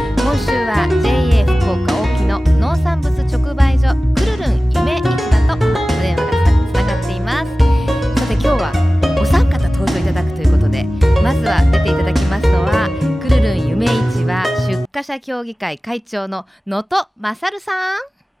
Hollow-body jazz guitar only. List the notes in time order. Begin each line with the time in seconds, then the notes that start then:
Already playing: A#4
0.19 B4
0.33 G#4
0.48 A#4
0.77 F4
0.90 F#4
1.04 G#4
1.48 F#4
1.61 F4
2.04 D#4
4.76 F4
5.05 F#4
5.18 G#4
5.32 A#4
5.61 A4
5.75 G#4
6.18 B4
6.32 A#4
6.46 G#4
6.75 B4
6.88 C#5
7.60 A#4
7.88 C#5
8.02 B4
8.44 C#5
8.59 D#5
8.74 F5
9.03 D#5
9.17 C#5
11.03 A#4
11.16 C#5
11.46 F5
11.73 D#5
11.88 A#4
12.44 A#4
12.67 C5
12.73 C#5
13.31 C#5
13.88 B4
14.45 D#5